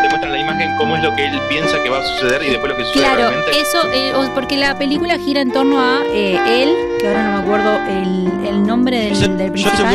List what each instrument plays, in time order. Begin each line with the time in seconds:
Already playing: upright bass C2, steel-string acoustic guitar C3 E4, fiddle G5
0.24 fiddle G5
0.50 upright bass G2
0.81 steel-string acoustic guitar A#2
1.33 steel-string acoustic guitar C3, fiddle D5
1.61 upright bass D2, steel-string acoustic guitar D3 F#4, fiddle D5
1.89 fiddle F5
2.18 fiddle D5
2.43 fiddle D5
2.47 steel-string acoustic guitar A3 F#4
3.00 steel-string acoustic guitar F#4
3.28 upright bass A1, steel-string acoustic guitar A2
3.83 upright bass A1, steel-string acoustic guitar F#4
4.12 steel-string acoustic guitar E3
4.65 steel-string acoustic guitar F#3
4.94 upright bass G1, steel-string acoustic guitar G2 F4
5.50 fiddle A#4
5.77 steel-string acoustic guitar D3 D4
6.32 steel-string acoustic guitar F4, fiddle G4
6.59 upright bass D2, steel-string acoustic guitar G2, fiddle A#4
6.89 fiddle A#4
7.13 upright bass D2, steel-string acoustic guitar D4, fiddle G4
7.43 steel-string acoustic guitar D3 F4, fiddle G4
8.26 upright bass G1, steel-string acoustic guitar G2 F4
9.09 steel-string acoustic guitar D3 D4
9.63 steel-string acoustic guitar F4, fiddle G4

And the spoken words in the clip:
te muestran la imagen cómo es lo que él piensa que va a suceder y después lo que sucede Claro, realmente. eso, eh, o- porque la película gira en torno a eh, él, que ahora no me acuerdo el, el nombre del, del Joseph principal.